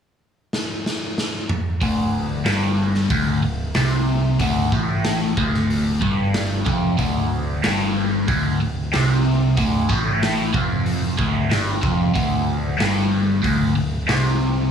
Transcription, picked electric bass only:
1.81 D1
2.45 G1
3.10 D1
3.43 D1
3.75 C2
4.39 D1
4.72 A1
5.37 D1
6.02 G1
6.66 F1
6.99 D1
7.65 G1
8.28 D1
8.62 D1
8.95 C2
9.57 D1
9.90 A1
10.54 F1
11.19 D1
11.52 G1
11.83 F1
12.16 D1
12.81 G1
13.44 D1
13.77 D1
14.10 C2

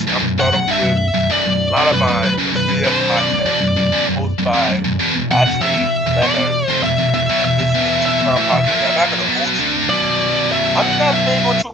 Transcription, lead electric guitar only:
0.40 F#5
0.71 E5
1.32 D5
1.93 B4
2.25 B4
2.56 B4
2.87 C5
3.16 D5
5.32 F#5
5.61 E5
6.23 D5
6.67 C5
6.83 E5
7.14 E5
7.45 E5
8.06 E5
9.89 D5
10.52 E5
10.82 F#5
11.13 E5

